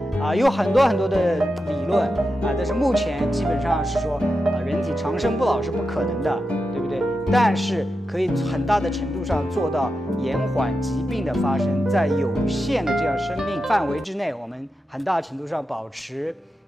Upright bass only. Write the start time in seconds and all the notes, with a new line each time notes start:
0.12 G2
1.14 F2
2.15 C2
3.18 A#1
4.20 F2
5.22 D#2
6.24 A#1
7.27 G2
8.28 C2
9.30 F2
10.32 C2
11.34 G2
12.35 A#1
13.37 D#2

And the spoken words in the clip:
啊，有很多很多的理论啊，但是目前基本上是说啊，人体长生不老是不可能的，对不对？但是可以很大的程度上做到延缓疾病的发生，在有限的这样生命范围之内，我们很大程度上保持